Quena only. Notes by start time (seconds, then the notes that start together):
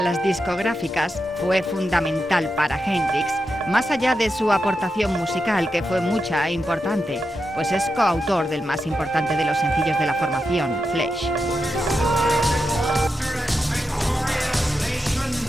Already playing: A#5
0.13 G5
0.38 F5
1.07 F5
1.15 D5
1.92 D5
2.42 F5
2.69 G5
3.48 G5
4.00 A#5
4.27 A5
5.04 F5
5.56 G5
5.82 F5
6.62 D5
7.13 F5
7.38 F#5
7.53 G5
8.91 G5
9.00 F5
9.06 G5
10.42 F5
11.22 F5
11.74 G5
11.81 F5
11.87 G5
11.98 A#5
12.69 A#5
12.75 G5